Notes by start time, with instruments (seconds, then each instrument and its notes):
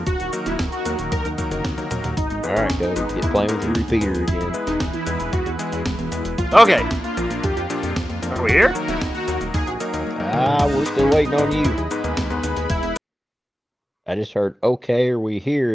0.06 analog synth bass D#1, analog synth pad D#3 D#4 F#4 A#4, analog synth lead F#4, kick, closed hi-hat, cabasa
0.20 analog synth bass D#1, closed hi-hat, cabasa
0.33 electric grand piano F#3 A#3 D#4 A#4, closed hi-hat, cabasa
0.46 analog synth bass D#1, analog synth lead E4, snare, closed hi-hat, cabasa
0.59 analog synth bass D#1, kick, snare, closed hi-hat, cabasa
0.72 analog synth lead F#4, closed hi-hat, cabasa
0.85 analog synth bass D#2, electric grand piano F#3 A#3 D#4 A#4, closed hi-hat, cabasa
0.99 analog synth bass D#1, closed hi-hat, cabasa
1.12 analog synth bass D#2, analog synth lead A#4, kick, closed hi-hat, high tom, cabasa
1.25 analog synth bass D#2, closed hi-hat, high tom, cabasa
1.38 electric grand piano F#3 A#3 D#4 A#4, kick, closed hi-hat, high tom, cabasa
1.51 analog synth bass F#1, electric grand piano F#3 A#3 D#4 A#4, closed hi-hat, mid tom, cabasa
1.64 analog synth bass D#2, kick, snare, closed hi-hat, mid tom, cabasa
1.77 analog synth bass D#2, electric grand piano F#3 A#3 D#4 A#4, closed hi-hat, cabasa
1.91 analog synth bass D#2, electric grand piano F#3 A#3 D#4 A#4, closed hi-hat, mid tom, cabasa
2.04 analog synth bass D#2, closed hi-hat, mid tom, cabasa
2.17 analog synth bass G#1, synth arpeggio sound G#3, analog synth pad B3 D#4 G#4, analog synth lead D#4, kick, closed hi-hat, cabasa
2.30 analog synth bass G#1, synth arpeggio sound B3, closed hi-hat, cabasa
2.43 electric grand piano G#2 G#3 B3 D#4 B4, synth arpeggio sound D#4, cabasa
2.56 analog synth bass G#1, analog synth lead C#4, synth arpeggio sound G#4, closed hi-hat, cabasa
2.70 analog synth bass G#1, kick, snare, closed hi-hat, cabasa
2.83 synth arpeggio sound B3, analog synth lead D#4, closed hi-hat, cabasa
2.96 analog synth bass G#1, electric grand piano G#2 G#3 B3 D#4 B4, synth arpeggio sound G#3, closed hi-hat, cabasa
3.09 analog synth bass G#1, synth arpeggio sound B3, closed hi-hat, cabasa
3.22 analog synth bass D#2, synth arpeggio sound D#4, analog synth lead E4, kick, closed hi-hat, cabasa
3.35 analog synth bass D#2, synth arpeggio sound G#4, closed hi-hat, cabasa
3.49 electric grand piano G#2 G#3 B3 D#4 A#4, synth arpeggio sound D#4, closed hi-hat, cabasa
3.62 analog synth bass D#2, synth arpeggio sound B3, closed hi-hat, cabasa
3.75 analog synth bass D#2, synth arpeggio sound G#3, kick, snare, closed hi-hat, cabasa
3.88 analog synth bass D#2, synth arpeggio sound B3, closed hi-hat, cabasa
4.01 analog synth bass D#2, electric grand piano G#3 B3 D#4 B4, synth arpeggio sound D#4, closed hi-hat, cabasa
4.14 analog synth bass D#2, synth arpeggio sound G#4, closed hi-hat, cabasa
4.27 analog synth bass E1, analog synth pad E3 E4 B4, synth arpeggio sound G#3, analog synth lead E4, kick, closed hi-hat, cabasa
4.41 analog synth bass E1, synth arpeggio sound B3, closed hi-hat, cabasa
4.54 electric grand piano G#3 B3 E4 B4, synth arpeggio sound E4, cabasa
4.67 analog synth bass E1, analog synth lead D#4, synth arpeggio sound G#4, snare, closed hi-hat, cabasa
4.80 analog synth bass E1, synth arpeggio sound E4, kick, snare, closed hi-hat, cabasa
4.93 synth arpeggio sound B3, analog synth lead E4, closed hi-hat, cabasa
5.06 analog synth bass E2, electric grand piano G#3 B3 E4 B4, synth arpeggio sound G#3, closed hi-hat, cabasa
5.19 analog synth bass E1, synth arpeggio sound B3, closed hi-hat, cabasa
5.33 analog synth bass E2, synth arpeggio sound E4, analog synth lead F#4, kick, closed hi-hat, cabasa
5.46 analog synth bass E2, synth arpeggio sound G#4, closed hi-hat, cabasa
5.59 electric grand piano G#3 B3 E4 G#4, synth arpeggio sound E4, closed hi-hat, cabasa
5.72 analog synth bass E2, synth arpeggio sound B3, closed hi-hat, cabasa
5.85 analog synth bass E1, synth arpeggio sound G#3, kick, snare, closed hi-hat, cabasa
5.99 analog synth bass E1, synth arpeggio sound B3, closed hi-hat, cabasa
6.12 analog synth bass E2, electric grand piano G#3 B3 E4 B4, synth arpeggio sound E4, closed hi-hat, cabasa
6.25 analog synth bass E1, synth arpeggio sound G#4, closed hi-hat, cabasa
6.38 analog synth bass A#1, synth arpeggio sound F3, analog synth pad A#3 D4 F4, analog synth lead F4, kick, closed hi-hat, cabasa
6.51 analog synth bass A#1, synth arpeggio sound A#3, closed hi-hat, cabasa
6.64 electric grand piano A#2 F3 A#3 D4 A#4, synth arpeggio sound D4, cabasa
6.78 analog synth bass A#1, analog synth lead E4, synth arpeggio sound F4, closed hi-hat, cabasa
6.91 analog synth bass A#1, synth arpeggio sound D4, kick, snare, closed hi-hat, cabasa
7.04 synth arpeggio sound A#3, analog synth lead F4, closed hi-hat, cabasa
7.17 analog synth bass A#1, electric grand piano A#2 F3 A#3 D4 A#4, synth arpeggio sound F3, closed hi-hat, cabasa
7.30 analog synth bass A#1, synth arpeggio sound A#3, closed hi-hat, cabasa
7.43 analog synth bass F2, synth arpeggio sound D4, analog synth lead G4, kick, closed hi-hat, cabasa
7.57 analog synth bass F2, synth arpeggio sound F4, closed hi-hat, cabasa
7.70 electric grand piano A#2 F3 A#3 D4 G4, synth arpeggio sound D4, closed hi-hat, cabasa
7.83 analog synth bass F2, synth arpeggio sound A#3, closed hi-hat, cabasa
7.96 analog synth bass F2, synth arpeggio sound F3, kick, snare, closed hi-hat, cabasa
8.09 analog synth bass F2, synth arpeggio sound A#3, closed hi-hat, cabasa
8.22 analog synth bass F2, electric grand piano F3 A#3 D4 A#4, synth arpeggio sound D4, closed hi-hat, cabasa
8.36 analog synth bass F2, synth arpeggio sound F4, closed hi-hat, cabasa
8.49 analog synth bass D#1, analog synth pad D#3 D#4 F#4 A#4, synth arpeggio sound F#3, analog synth lead F#4, kick, closed hi-hat, cabasa
8.62 analog synth bass D#1, synth arpeggio sound A#3, closed hi-hat, cabasa
8.75 electric grand piano F#3 A#3 D#4 A#4, synth arpeggio sound D#4, cabasa
8.88 analog synth bass D#1, analog synth lead E4, synth arpeggio sound F#4, snare, closed hi-hat, cabasa
9.01 analog synth bass D#1, synth arpeggio sound D#4, kick, snare, closed hi-hat, cabasa
9.15 synth arpeggio sound A#3, analog synth lead F#4, closed hi-hat, cabasa
9.28 analog synth bass D#2, electric grand piano F#3 A#3 D#4 A#4, synth arpeggio sound F#3, closed hi-hat, cabasa
9.41 analog synth bass D#1, synth arpeggio sound A#3, closed hi-hat, cabasa
9.54 analog synth bass D#2, synth arpeggio sound D#4, analog synth lead G#4, kick, closed hi-hat, cabasa
9.67 analog synth bass A#1, synth arpeggio sound F#4, closed hi-hat, cabasa
9.80 electric grand piano F#3 A#3 D#4 A#4, synth arpeggio sound D#4, closed hi-hat, cabasa
9.94 analog synth bass D#2, electric grand piano F#3 A#3 D#4 A#4, synth arpeggio sound A#3, closed hi-hat, cabasa
10.07 high tom
10.20 electric grand piano F#3 A#3 D#4 A#4, high tom
10.33 electric grand piano F#3 A#3 D#4 A#4, mid tom
10.46 mid tom
10.59 analog synth bass G#1, synth arpeggio sound G#3, analog synth lead D#4, analog synth pad G#4 B4 D#5 B5, kick, closed hi-hat, crash, cabasa
10.72 analog synth bass G#1, synth arpeggio sound B3, closed hi-hat, cabasa
10.86 electric grand piano G#2 G#3 B3 D#4 B4, synth arpeggio sound D#4, closed hi-hat, cabasa
10.99 analog synth bass G#1, analog synth lead C#4, synth arpeggio sound G#4, closed hi-hat, high tom, cabasa
11.12 analog synth bass G#1, synth arpeggio sound D#4, kick, snare, closed hi-hat, cabasa
11.25 synth arpeggio sound B3, analog synth lead D#4, closed hi-hat, high tom, cabasa
11.38 analog synth bass G#1, electric grand piano G#2 G#3 B3 D#4 B4, synth arpeggio sound G#3, closed hi-hat, cabasa
11.51 analog synth bass G#1, synth arpeggio sound B3, closed hi-hat, cabasa
11.65 analog synth bass D#2, synth arpeggio sound D#4, analog synth lead E4, kick, closed hi-hat, cabasa
11.78 analog synth bass D#2, synth arpeggio sound G#4, closed hi-hat, high tom, cabasa
11.91 electric grand piano G#2 G#3 B3 D#4 B4, synth arpeggio sound D#4, closed hi-hat, cabasa
12.04 analog synth bass D#2, electric grand piano G#2 G#3 B3 D#4 B4, synth arpeggio sound B3, closed hi-hat, cabasa
12.17 analog synth bass D#2, synth arpeggio sound G#3, kick, snare, closed hi-hat, cabasa
12.30 analog synth bass D#2, electric grand piano G#2 G#3 B3 D#4 B4, synth arpeggio sound B3, closed hi-hat, cabasa
12.43 analog synth bass D#2, electric grand piano G#3 B3 D#4 B4, synth arpeggio sound D#4, closed hi-hat, cabasa
12.57 analog synth bass D#2, synth arpeggio sound G#4, closed hi-hat, cabasa
12.70 analog synth bass E1, synth arpeggio sound G#3, analog synth lead E4, analog synth pad E5, kick, closed hi-hat, cabasa
12.83 analog synth bass E1, synth arpeggio sound B3, closed hi-hat, cabasa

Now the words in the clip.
All right, Cody, get playing with your repeater again. Okay. Are we here? Ah, we're still waiting on you. I just heard, okay, are we here?